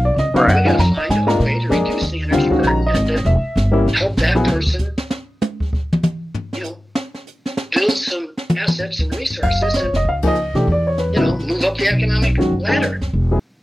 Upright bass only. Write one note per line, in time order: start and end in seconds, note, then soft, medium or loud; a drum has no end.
0.00 0.15 B1 medium
0.16 0.33 C#2 medium
0.34 muted upright bass stroke soft
0.47 0.77 F#2 medium
0.78 0.95 F2 medium
0.97 muted upright bass stroke soft
1.09 1.39 G#2 medium
1.40 1.69 A#2 medium
1.71 1.87 F2 medium
1.87 muted upright bass stroke soft
2.02 2.31 D#2 medium
2.32 2.49 C#2 medium
2.51 muted upright bass stroke soft
2.63 2.93 A#1 medium
2.94 3.24 G#1 medium
3.25 3.42 E1 medium
3.42 muted upright bass stroke soft
3.56 3.85 G1 loud
3.86 4.16 A1 medium
4.17 4.47 A#1 medium
4.48 4.66 D2 medium
9.42 9.81 F#1 medium
9.82 9.92 G#1 medium
9.93 10.03 F1 medium
10.05 10.51 C#2 medium
10.53 10.65 B2 medium
10.67 11.13 E2 medium
11.16 11.27 G#1 medium
11.28 11.87 A1 medium
11.90 12.36 B1 medium
12.39 12.50 F#2 medium
12.52 13.10 F#1 medium
13.13 13.40 E1 medium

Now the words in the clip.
We Right. got to find a way to reduce the energy burden and to help that person, you know, build some assets and resources and, you know, move up the economic ladder.